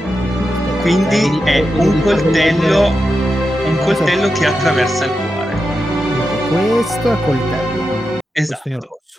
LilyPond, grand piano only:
\new Staff \with { instrumentName = "Grand piano" } { \time 4/4 \key a \dorian \tempo 4 = 89 b,,16 b,16 gis16 d'16 b'16 gis'16 d''16 b''16 a,,16 e,16 a16 e'16 c''16 a'16 e''16 c'''16 | \key c \lydian c,16 g,16 g16 e'16 c''16 g'16 e''16 c'''16 e''16 c'''16 e''16 g'16 c''16 g16 g,16 g16 | a,,16 a,16 fis16 fis'16 c''16 fis'16 fis''16 c'''16 fis''16 c'''16 fis''16 fis'16 c''16 fis16 a,16 fis16 | }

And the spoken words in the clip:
Che... Quindi eh, è un coltello un Vediamo coltello se... che attraversa il cuore. Dunque, questo è coltello. Esatto.